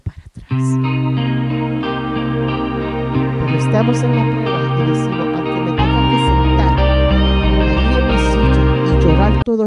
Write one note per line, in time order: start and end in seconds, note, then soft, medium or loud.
0.50 5.74 C2 medium
0.50 5.74 C3 medium
0.50 3.13 C3 medium
0.50 5.74 D#4 medium
0.50 5.74 A#4 medium
0.84 1.50 D#4 soft
1.17 2.15 A#3 soft
1.50 2.81 D#4 soft
1.83 2.48 G4 medium
2.16 3.80 A#3 soft
2.48 4.46 G4 soft
2.81 3.47 D#4 soft
3.15 5.77 C3 medium
3.48 4.13 D#4 soft
3.80 4.79 A#3 medium
4.13 5.45 D#4 soft
4.46 5.12 G4 medium
4.80 6.11 A#3 medium
5.12 5.78 G4 soft
5.45 6.44 D#4 medium
5.78 6.07 C2 medium
5.78 8.41 C3 medium
5.78 9.42 D#4 medium
5.78 9.42 G4 medium
5.78 6.77 G4 soft
5.78 6.77 A#4 medium
5.78 9.42 C5 medium
5.78 9.42 A#5 medium
6.12 8.75 A#3 soft
6.27 6.42 C2 medium
6.44 6.73 C2 medium
6.44 7.43 D#4 medium
6.78 7.06 C2 medium
6.78 7.76 G4 medium
6.78 7.11 D5 medium
7.10 7.39 C2 medium
7.10 9.42 G3 medium
7.10 7.61 D#5 medium
7.43 7.72 A#1 medium
7.43 8.09 D#4 medium
7.60 8.11 C5 medium
7.77 8.05 C2 medium
7.77 8.43 G4 medium
8.09 8.44 A#1 medium
8.09 9.08 D#4 medium
8.09 9.04 A#4 medium
8.42 8.71 C2 loud
8.42 9.42 C3 medium
8.42 9.40 G4 medium
8.75 9.42 A#3 soft
8.92 9.06 C2 medium
9.08 9.37 C2 medium
9.08 9.42 D#4 medium